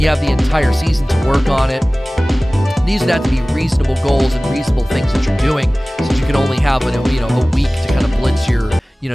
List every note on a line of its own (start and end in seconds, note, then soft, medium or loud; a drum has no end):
0.00 0.23 E2 loud
0.00 1.56 E4 medium
0.00 1.56 G4 medium
0.00 0.27 G4 loud
0.00 0.27 B4 loud
0.00 1.56 D5 medium
0.00 0.27 D5 loud
0.00 closed hi-hat soft
0.04 0.28 E5 loud
0.15 open hi-hat loud
0.27 0.36 B1 medium
0.27 0.36 G3 loud
0.27 0.36 D4 medium
0.27 0.36 E4 medium
0.27 0.37 F#4 medium
0.27 0.37 B4 loud
0.27 finger snap medium
0.27 closed hi-hat soft
0.39 kick loud
0.39 snare loud
0.39 closed hi-hat medium
0.50 0.80 G4 medium
0.50 0.80 B4 medium
0.50 0.81 D5 medium
0.50 0.81 F#5 loud
0.50 closed hi-hat soft
0.62 0.81 D2 medium
0.62 0.72 G3 medium
0.62 0.72 D4 medium
0.62 0.72 E4 medium
0.62 0.72 F#4 medium
0.62 0.73 B4 loud
0.62 open hi-hat medium
0.75 closed hi-hat soft
0.86 0.96 A2 medium
0.86 1.02 G3 medium
0.86 1.02 D4 medium
0.86 1.02 E4 medium
0.86 1.02 F#4 medium
0.86 1.02 B4 loud
0.86 kick loud
0.86 closed hi-hat medium
0.99 1.08 E2 soft
0.99 closed hi-hat soft
1.09 1.20 E2 loud
1.09 1.19 G3 medium
1.09 1.19 D4 medium
1.09 1.20 E4 medium
1.09 1.20 F#4 medium
1.09 1.28 G4 loud
1.09 1.20 A4 loud
1.09 1.28 B4 loud
1.09 1.28 D5 loud
1.09 1.29 G5 loud
1.09 open hi-hat loud
1.22 1.37 G3 loud
1.22 1.37 D4 medium
1.22 1.37 E4 medium
1.22 1.37 F#4 medium
1.22 1.38 A4 medium
1.22 1.37 D5 loud
1.22 kick medium
1.22 closed hi-hat soft
1.34 kick loud
1.34 snare loud
1.34 closed hi-hat medium
1.45 1.55 G2 medium
1.45 1.56 G4 medium
1.45 1.57 B4 medium
1.45 1.58 D5 medium
1.45 1.58 G5 loud
1.45 closed hi-hat soft
1.57 1.67 A1 medium
1.57 1.86 G4 loud
1.57 2.76 G4 medium
1.57 1.86 A4 medium
1.57 1.87 C5 medium
1.57 2.76 C5 medium
1.57 1.87 E5 loud
1.57 3.70 A5 loud
1.57 finger snap medium
1.57 open hi-hat medium
1.70 closed hi-hat soft
1.81 1.91 A3 loud
1.81 1.91 C4 medium
1.81 1.91 E4 medium
1.81 1.91 G4 medium
1.81 1.91 B4 loud
1.81 kick loud
1.81 closed hi-hat medium
1.93 2.17 G4 loud
1.93 2.18 A4 loud
1.93 2.18 C5 loud
1.93 2.18 E5 loud
1.93 closed hi-hat soft
2.06 open hi-hat loud
2.17 2.26 E2 medium
2.17 2.27 A3 medium
2.17 2.27 C4 medium
2.17 2.27 E4 medium
2.17 2.27 G4 medium
2.17 2.34 B4 medium
2.17 2.27 B4 loud
2.17 finger snap medium
2.17 closed hi-hat soft
2.29 kick loud
2.29 snare loud
2.29 closed hi-hat medium
2.41 2.71 G4 medium
2.41 2.71 A4 medium
2.41 2.71 C5 medium
2.41 2.52 E5 loud
2.41 kick medium
2.41 closed hi-hat soft
2.53 2.71 G2 medium
2.53 2.63 A3 loud
2.53 2.63 C4 medium
2.53 2.63 E4 medium
2.53 2.63 G4 medium
2.53 2.63 B4 loud
2.53 2.75 A5 medium
2.53 open hi-hat medium
2.65 2.82 D5 medium
2.65 closed hi-hat soft
2.77 2.92 A3 medium
2.77 2.92 B3 medium
2.77 2.92 D#4 medium
2.77 3.71 D#4 medium
2.77 2.92 F#4 medium
2.77 3.71 B4 medium
2.77 2.92 B4 loud
2.77 3.21 F#5 medium
2.77 kick loud
2.77 closed hi-hat medium
2.89 2.98 B2 soft
2.89 closed hi-hat soft
3.00 3.10 B2 loud
3.00 3.10 A3 medium
3.00 3.10 B3 medium
3.00 3.10 D#4 medium
3.00 3.18 F#4 loud
3.00 3.10 F#4 medium
3.00 3.19 A4 loud
3.00 3.10 A4 loud
3.00 3.19 B4 loud
3.00 3.19 D#5 loud
3.00 open hi-hat loud
3.13 3.22 D#2 soft
3.13 3.28 A3 loud
3.13 3.28 B3 medium
3.13 3.28 D#4 loud
3.13 3.28 F#4 medium
3.13 3.28 D#5 loud
3.13 closed hi-hat soft
3.25 3.34 D#2 medium
3.25 3.36 D#5 medium
3.25 kick loud
3.25 snare loud
3.25 closed hi-hat medium
3.36 3.60 F#4 medium
3.36 3.60 A4 medium
3.36 3.61 B4 medium
3.36 3.61 D#5 loud
3.36 closed hi-hat soft
3.48 3.58 D#2 medium
3.48 open hi-hat medium
3.61 3.69 B1 medium
3.61 closed hi-hat soft
3.72 4.04 E2 loud
3.72 3.82 G3 loud
3.72 3.82 D4 medium
3.72 3.82 E4 medium
3.72 5.37 E4 medium
3.72 3.82 F#4 medium
3.72 3.82 B4 loud
3.72 5.37 D5 medium
3.72 5.37 G5 medium
3.72 kick loud
3.72 closed hi-hat loud
3.83 4.08 G4 loud
3.83 4.08 B4 loud
3.83 4.08 D5 loud
3.83 4.09 E5 loud
3.83 closed hi-hat soft
3.96 open hi-hat loud
4.08 4.17 B1 medium
4.08 4.17 G3 loud
4.08 4.17 D4 medium
4.08 4.17 E4 medium
4.08 4.17 F#4 medium
4.08 4.18 B4 loud
4.08 finger snap medium
4.08 closed hi-hat soft
4.20 kick loud
4.20 snare loud
4.20 closed hi-hat loud
4.31 4.61 G4 medium
4.31 4.61 B4 medium
4.31 4.62 D5 medium
4.31 4.62 E5 loud
4.31 closed hi-hat soft
4.43 4.62 D2 medium
4.43 4.53 G3 medium
4.43 4.53 D4 medium
4.43 4.53 E4 medium
4.43 4.53 F#4 medium
4.43 4.53 B4 loud
4.43 open hi-hat medium
4.56 closed hi-hat soft
4.67 4.77 A2 loud
4.67 4.82 G3 loud
4.67 4.83 D4 medium
4.67 4.83 E4 medium
4.67 4.83 F#4 medium
4.67 4.83 B4 loud
4.67 kick loud
4.67 closed hi-hat medium
4.80 4.89 E2 soft
4.80 closed hi-hat soft
4.90 5.01 E2 loud
4.90 5.00 G3 medium
4.90 5.00 D4 medium
4.90 5.00 E4 medium
4.90 5.01 F#4 medium
4.90 5.09 G4 loud
4.90 5.01 A4 loud
4.90 5.09 B4 loud
4.90 5.09 D5 loud
4.90 5.10 E5 loud
4.90 open hi-hat loud
5.03 5.18 G3 loud
5.03 5.18 D4 medium
5.03 5.18 E4 medium
5.03 5.18 F#4 medium
5.03 5.19 A4 medium
5.03 5.19 D5 loud
5.03 kick medium
5.03 closed hi-hat soft
5.15 kick loud
5.15 snare loud
5.15 closed hi-hat loud
5.26 5.36 G2 medium
5.26 5.37 G4 medium
5.26 5.38 B4 medium
5.26 5.38 D5 medium
5.26 5.38 E5 loud
5.26 closed hi-hat soft
5.38 5.48 A1 medium
5.38 5.67 G4 loud
5.38 6.56 G4 medium
5.38 5.67 A4 medium
5.38 5.55 A4 loud
5.38 6.56 C5 medium
5.38 5.68 C5 medium
5.38 5.68 E5 loud
5.38 7.51 A5 medium
5.38 finger snap medium
5.38 open hi-hat medium
5.51 closed hi-hat soft
5.62 5.72 A3 loud
5.62 5.72 C4 medium
5.62 5.72 E4 medium
5.62 5.72 G4 medium
5.62 5.73 B4 loud
5.62 kick loud
5.62 closed hi-hat loud
5.74 5.98 G4 loud
5.74 5.98 A4 loud
5.74 5.99 C5 loud
5.74 5.99 E5 loud
5.74 closed hi-hat soft
5.86 open hi-hat loud
5.98 6.08 E2 loud
5.98 6.08 A3 loud
5.98 6.08 C4 medium
5.98 6.08 E4 medium
5.98 6.08 G4 medium
5.98 6.08 B4 loud
5.98 finger snap medium
5.98 closed hi-hat soft
6.10 kick loud
6.10 snare loud
6.10 closed hi-hat loud
6.21 6.52 G4 medium
6.21 6.52 A4 medium
6.21 6.52 C5 medium
6.21 6.52 E5 loud
6.21 kick medium
6.21 snare soft
6.21 closed hi-hat soft
6.34 6.52 G2 medium
6.34 6.44 A3 medium
6.34 6.44 C4 medium
6.34 6.44 E4 medium
6.34 6.63 G4 medium
6.34 6.44 G4 medium
6.34 6.44 B4 loud
6.34 open hi-hat medium
6.46 closed hi-hat soft
6.58 6.73 A3 medium
6.58 6.73 B3 medium
6.58 7.52 D#4 medium
6.58 6.73 D#4 medium
6.58 6.73 F#4 medium
6.58 7.52 B4 medium
6.58 6.73 B4 loud
6.58 kick loud
6.58 closed hi-hat loud
6.70 6.79 B1 soft
6.70 closed hi-hat soft
6.81 7.13 B1 loud
6.81 6.99 F#4 loud
6.81 6.99 A4 loud
6.81 7.00 B4 loud
6.81 7.00 D#5 loud
6.81 finger snap medium
6.81 open hi-hat loud
6.94 7.09 A3 medium
6.94 7.09 B3 medium
6.94 7.09 D#4 medium
6.94 7.09 F#4 medium
6.94 7.09 B4 medium
6.94 closed hi-hat soft
7.05 kick loud
7.05 snare loud
7.05 closed hi-hat loud
7.17 7.41 F#4 medium
7.17 7.41 A4 medium
7.17 7.42 B4 medium
7.17 7.42 D#5 loud
7.17 closed hi-hat soft
7.29 7.39 B2 loud
7.29 7.44 A3 medium
7.29 7.44 B3 medium
7.29 7.45 D#4 medium
7.29 7.45 F#4 medium
7.29 7.45 B4 loud
7.29 open hi-hat medium
7.41 7.50 D#2 loud
7.41 closed hi-hat soft
7.52 7.84 E2 loud
7.52 7.62 G3 loud
7.52 7.63 D4 medium
7.52 8.79 E4 medium
7.52 7.63 E4 medium
7.52 7.63 F#4 medium
7.52 7.63 B4 loud
7.52 8.79 D5 medium
7.52 8.79 G5 loud
7.52 kick loud
7.52 closed hi-hat loud
7.52 tambourine medium
7.52 crash medium
7.64 7.89 G4 loud
7.64 7.89 B4 loud
7.64 7.89 D5 loud
7.64 7.89 E5 loud
7.64 closed hi-hat soft
7.64 tambourine soft
7.77 open hi-hat loud
7.88 7.98 B1 medium
7.88 7.98 G3 loud
7.88 7.98 D4 medium
7.88 7.98 E4 medium
7.88 7.98 F#4 medium
7.88 7.99 B4 loud
7.88 finger snap medium
7.88 closed hi-hat soft
7.88 tambourine medium
7.88 low conga medium
8.00 kick loud
8.00 snare loud
8.00 closed hi-hat loud
8.00 tambourine medium
8.12 8.42 G4 medium
8.12 8.42 B4 medium
8.12 8.43 D5 medium
8.12 8.43 E5 loud
8.12 closed hi-hat soft
8.12 tambourine soft
8.12 high conga medium
8.24 8.43 D2 loud
8.24 8.34 G3 loud
8.24 8.34 D4 medium
8.24 8.34 E4 medium
8.24 8.34 F#4 medium
8.24 8.34 B4 loud
8.24 open hi-hat medium
8.36 closed hi-hat soft
8.36 tambourine medium
8.48 8.58 A2 medium
8.48 8.63 G3 loud
8.48 8.64 D4 medium
8.48 8.64 E4 medium
8.48 8.64 F#4 medium
8.48 8.64 B4 loud
8.48 kick loud
8.48 closed hi-hat loud
8.48 tambourine medium
8.60 8.70 E2 soft
8.60 closed hi-hat soft
8.60 tambourine soft
8.71 8.79 E2 loud
8.71 8.79 G3 medium
8.71 8.79 D4 medium
8.71 8.79 E4 medium
8.71 8.79 F#4 medium
8.71 8.79 G4 loud
8.71 8.79 A4 loud
8.71 8.79 B4 loud
8.71 8.79 D5 loud
8.71 8.79 G5 loud
8.71 open hi-hat loud
8.71 high conga medium